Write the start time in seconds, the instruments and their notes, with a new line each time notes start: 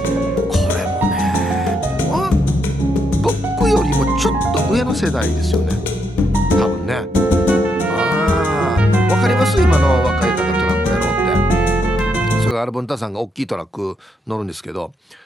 Already playing: upright bass A#1
0.04 grand piano F3 A#3 C#4 C5, high bongo, high conga, maracas
0.16 grand piano C#5
0.21 high bongo, high conga, maracas
0.26 grand piano C5
0.36 grand piano A#4, high bongo, high conga, maracas
0.52 upright bass F2, grand piano D5, high conga, maracas
0.69 grand piano D#5, high bongo, high conga, maracas
0.85 grand piano F#5, high bongo, high conga, maracas
1.01 upright bass F2, grand piano A#5, high bongo, low bongo, high conga, maracas
1.17 grand piano G#5, high bongo, high conga, maracas
1.33 grand piano F3 A3 C4 A5, high bongo, high conga, maracas
1.50 grand piano F#5, high bongo, high conga, maracas
1.66 grand piano F5, high bongo, high conga, maracas
1.83 upright bass C2, grand piano D#5, maracas
1.99 grand piano F3 A3 C4 F5, high bongo, high conga, low conga, maracas
2.15 upright bass C2, high bongo, high conga, maracas
2.31 upright bass C#2, high bongo, low bongo, high conga, maracas
2.47 high bongo, low conga, maracas
2.64 high bongo, high conga, maracas
2.79 grand piano F3 G#3 C#4, high bongo, high conga, maracas
2.96 high bongo, high conga, maracas
3.12 upright bass G#1, high conga, maracas
3.28 high bongo, high conga, maracas
3.44 grand piano F#5, high bongo, high conga, maracas
3.60 upright bass A#1, grand piano F3 G#3 C#4 G#5, high bongo, low bongo, high conga, maracas
3.76 grand piano A5, high bongo, high conga, maracas
3.91 grand piano C#3 A#3 C4 A#5, high bongo, high conga, maracas
4.07 grand piano C6, high bongo, high conga, maracas
4.24 grand piano A#5, high bongo, high conga, maracas
4.34 grand piano G#5
4.41 upright bass F2, maracas
4.45 grand piano F5
4.56 grand piano C#3 A#3 C4 D#5, high bongo, high conga, low conga, maracas
4.73 upright bass F2, high bongo, high conga, low conga, maracas
4.89 upright bass D#2, high bongo, low bongo, high conga, maracas
5.05 high bongo, high conga, maracas
5.21 grand piano F#3 D#4 F4, high bongo, high conga, maracas
5.38 high bongo, high conga, maracas
5.53 high bongo, high conga, maracas
5.70 upright bass A#1, high conga, maracas
5.86 high bongo, high conga, maracas
6.02 high bongo, high conga, maracas
6.18 upright bass F1, high bongo, low bongo, high conga, maracas
6.34 grand piano A#5, high bongo, high conga, maracas
6.50 upright bass F2, grand piano C4 F4 A4, low bongo, high conga, maracas
7.14 upright bass F2, grand piano C4 F4 A4, low bongo, high conga, maracas
7.30 upright bass F2, grand piano C4 F4 A4, low bongo, high conga, maracas
7.47 upright bass F2, grand piano C4 F4 A4, trumpet F#4, low bongo, high conga, maracas
7.64 trumpet A4
7.79 grand piano F3 F4 F5, trumpet A#4, high conga, maracas
7.96 trumpet A#4, high conga, maracas
8.12 grand piano G#3 G#4 A#4, high conga, maracas
8.27 upright bass F2, grand piano G#3 G#4 A#4, trumpet G#4, high conga, maracas
8.44 high conga, maracas
8.60 grand piano F3 F4 F5, high conga, maracas
8.76 upright bass G#2, grand piano G#3 G#4 A#4, trumpet A#4, high conga, maracas
8.92 grand piano F#3 F#4 F#5, trumpet C5, high conga, maracas
9.09 trumpet A#4, high conga, maracas
9.25 grand piano C4 C5 D#5, trumpet G#4, high conga, maracas
9.41 trumpet G#4, high conga, maracas
9.57 upright bass D#2, grand piano F#3 F#4 F#5, trumpet F#4, maracas
9.73 grand piano C4 C5 D#5, high conga, low conga, maracas
9.89 grand piano C4 C5 D#5, high conga, maracas
10.05 upright bass D#2, trumpet F#4, high conga, maracas
10.21 grand piano F#3 F#4 F#5, trumpet G#4, high conga, maracas
10.37 grand piano F#3 F#4 F#5, trumpet A#4, high conga, maracas
10.53 trumpet A#4, high conga, maracas
10.69 grand piano A#3 A#4 C#5, high conga, maracas
10.85 upright bass A#1, grand piano A#3 A#4 C#5, trumpet G#4, high conga, maracas
11.02 high conga, maracas
11.17 grand piano F#3 F#4 F#5, high conga, maracas
11.33 upright bass F1, grand piano A#3 A#4 C#5, high conga, maracas
11.50 grand piano F3 F4 F5, trumpet A4, high conga, maracas
11.67 high conga, maracas
11.82 grand piano A3 A4 C5, trumpet A4, high conga, maracas
11.98 trumpet C5, high conga, maracas
12.14 upright bass A1, grand piano F3 F4 F5, trumpet C5, maracas
12.30 grand piano A3 A4 C5, high conga, low conga, maracas
12.46 grand piano A3 A4 C5, high conga, maracas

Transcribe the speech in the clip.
これもねうん僕よりもちょっと上の世代ですよね。多分ね。ああわかります？今の若い方トラックやろうって菅原文太さんが大きいトラック乗るんですけど